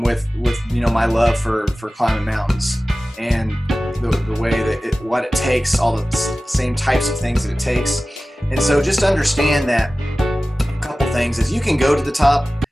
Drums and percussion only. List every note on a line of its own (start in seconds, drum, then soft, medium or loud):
0.05 kick loud
0.05 closed hi-hat loud
0.46 kick medium
0.46 cross-stick medium
0.46 closed hi-hat medium
0.70 closed hi-hat soft
0.86 kick loud
0.86 cross-stick loud
0.86 closed hi-hat medium
1.10 closed hi-hat soft
1.27 kick medium
1.27 closed hi-hat medium
1.68 kick loud
1.68 closed hi-hat loud
2.08 kick medium
2.08 closed hi-hat medium
2.32 closed hi-hat soft
2.49 kick loud
2.49 cross-stick loud
2.49 closed hi-hat medium
2.74 closed hi-hat soft
2.90 kick medium
2.90 open hi-hat medium
3.14 closed hi-hat medium
3.31 kick loud
3.31 closed hi-hat loud
3.71 kick loud
3.71 cross-stick medium
3.71 closed hi-hat medium
3.95 closed hi-hat soft
4.11 kick loud
4.11 cross-stick loud
4.11 closed hi-hat loud
4.35 closed hi-hat medium
4.52 kick medium
4.52 closed hi-hat medium
4.92 kick loud
4.92 closed hi-hat loud
5.33 kick medium
5.33 closed hi-hat medium
5.56 closed hi-hat soft
5.73 kick loud
5.73 cross-stick loud
5.73 closed hi-hat medium
5.98 closed hi-hat soft
6.13 kick loud
6.13 open hi-hat medium
6.38 closed hi-hat medium
6.55 kick loud
6.55 closed hi-hat loud
6.95 kick medium
6.95 cross-stick medium
6.95 closed hi-hat medium
7.19 closed hi-hat soft
7.35 kick loud
7.35 cross-stick loud
7.35 closed hi-hat medium
7.59 closed hi-hat medium
7.76 kick loud
7.76 closed hi-hat medium
8.16 closed hi-hat medium
8.56 closed hi-hat medium
8.80 closed hi-hat soft
8.97 cross-stick loud
8.97 closed hi-hat medium
9.21 closed hi-hat soft
9.37 open hi-hat medium
9.62 closed hi-hat medium
9.79 kick loud
9.79 closed hi-hat loud
10.19 kick medium
10.19 closed hi-hat medium
10.43 closed hi-hat soft
10.60 kick loud
10.60 cross-stick loud
10.60 closed hi-hat medium
10.83 closed hi-hat medium
11.00 kick medium
11.00 closed hi-hat medium
11.41 kick loud
11.41 closed hi-hat loud
11.81 kick medium
11.81 closed hi-hat medium
12.05 closed hi-hat soft
12.22 kick loud
12.22 cross-stick medium
12.22 closed hi-hat medium
12.46 closed hi-hat soft